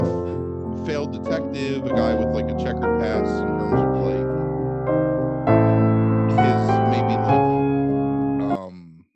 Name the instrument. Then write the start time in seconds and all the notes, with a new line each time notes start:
grand piano
0.00 F2 C4 F4 A4
0.33 C3
0.65 A3
1.26 A3 C#4 A4 C#5
1.59 C3
1.82 C#5
1.90 D#1 D#2 C4 D#4 F#4 C5
2.24 D#3
2.55 F#3
2.83 D#3 A#3 A#4
3.13 F#3 G#3 D#4 G#4
3.43 D#3
3.72 C2 G3 C4 D#4 G4
4.01 C3
4.30 D#3
4.59 C3
4.87 D#3 C4 D#4 C5
5.18 C3
5.47 A1 A2 E4 A4 C5 E5
5.78 A3
6.08 C4
6.38 A3 F#4 F#5
6.69 C4 G4 C5 G5
6.99 A3
7.29 C#2 C#3 G#4 C#5 F5 G#5
7.59 C#3
7.89 G#3
8.19 C#3
8.50 G#3 F4 G#4 F5